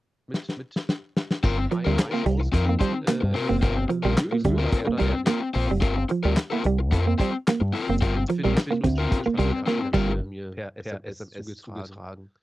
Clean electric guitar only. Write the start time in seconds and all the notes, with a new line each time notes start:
1.59 muted clean electric guitar stroke
1.72 F3
1.87 G3
2.00 muted clean electric guitar stroke
2.14 A#3
2.26 G3
2.55 muted clean electric guitar stroke
2.69 A#3
2.81 G3
3.08 A#3
3.35 muted clean electric guitar stroke
3.49 A#3
3.77 muted clean electric guitar stroke
3.89 F3
4.05 G3
4.18 muted clean electric guitar stroke
4.32 A#3
4.45 G3
4.73 muted clean electric guitar stroke
4.87 A#3
4.99 G3
5.28 A#3
5.56 muted clean electric guitar stroke
5.71 G3
5.98 muted clean electric guitar stroke
6.11 F3
6.25 G3
6.38 muted clean electric guitar stroke
6.52 A#3
6.66 G3
6.94 muted clean electric guitar stroke
7.07 A#3
7.21 G3
7.49 A#3
7.75 muted clean electric guitar stroke
7.90 A#3
8.17 muted clean electric guitar stroke
8.30 F3
8.44 G3
8.57 muted clean electric guitar stroke
8.71 A#3
8.84 C4
9.11 muted clean electric guitar stroke
9.26 A#3
9.39 G3
9.68 A#3
9.94 G3